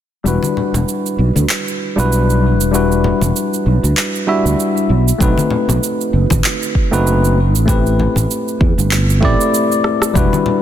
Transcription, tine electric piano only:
0.24 G3 D4 E4 F#4 B4
1.96 G3 D4 E4 F#4 B4
2.71 G3 D4 E4 F#4
2.75 B4
4.27 G3 D4 E4 F#4 E5
5.18 A3 C4 D#4 F#4
5.22 B4
6.91 A3 C4 D#4 F#4 B4
7.66 A3 C4 E4 G4 B4
9.21 A3 C4 E4 G4
9.25 D5
10.14 G3 D4 E4 F#4 B4

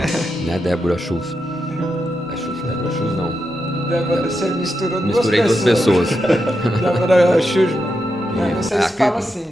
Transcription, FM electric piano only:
Already playing: A3 G4
0.05 E3 C#4 D#4 B4
1.79 E3 C#4 D#4 B4
2.82 E3 C#4 D#4 B4
4.20 E3 C#4 D#4 G#4
5.57 A3 C4 G4
5.61 B4
7.31 A3 C4 G4 B4
8.34 A3 C4 G4 B4

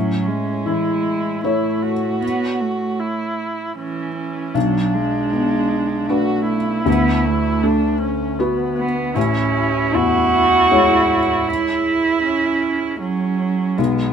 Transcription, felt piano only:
Already playing: A2
0.66 E3
1.44 A3 E4 C#5
4.54 B1
5.33 B3
6.09 D4 B4
6.86 D2
7.63 A3
8.40 F#4 B4
9.16 A1
9.94 E2
10.71 G#3 E4 C#5
13.78 B1

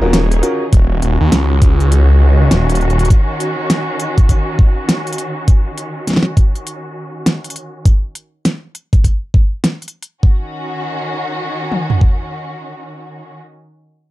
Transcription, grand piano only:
0.02 C#4 F4 F#4 A#4
0.43 C#4 F4 F#4 A#4

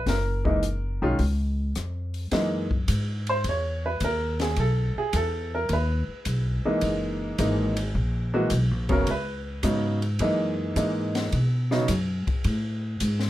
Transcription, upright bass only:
0.06 F#1
1.02 B1
1.19 C#2
1.76 F2
2.32 F#2
2.88 G#2
3.44 E2
4.01 D#2
4.57 B1
4.96 muted upright bass stroke
5.13 E2
5.69 D#2
6.08 muted upright bass stroke
6.26 B1
6.65 muted upright bass stroke
6.82 F#1
7.39 G#1
7.95 A#1
8.51 B1
8.71 A#1
8.89 F#1
9.07 C#2
9.63 G#2
10.20 F#2
10.76 G#2
11.32 B2
11.88 F#2
12.27 muted upright bass stroke
12.45 A2
13.01 G#2

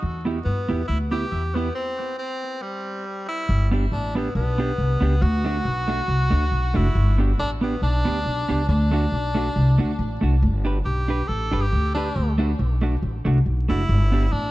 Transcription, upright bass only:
0.02 E2
0.45 G2
0.69 E2
0.89 D2
1.32 E2
3.49 G1
3.92 A1
4.35 B1
4.78 C2
5.02 C#2
5.22 D2
5.65 B1
6.08 C2
6.32 D2
6.52 B1
6.75 F#1
6.95 G1
7.39 A1
7.82 B1
8.05 D2
8.26 B1
8.49 C#2
8.69 D2
9.12 B1
9.56 C2
9.79 D2
9.99 A1
10.23 C2
10.42 G1
10.85 B1
11.29 A1
11.52 G1
11.72 D2
12.16 D2
12.59 B1
13.02 A1
13.26 C2
13.46 B1
13.69 F#1
13.89 G1
14.33 A1

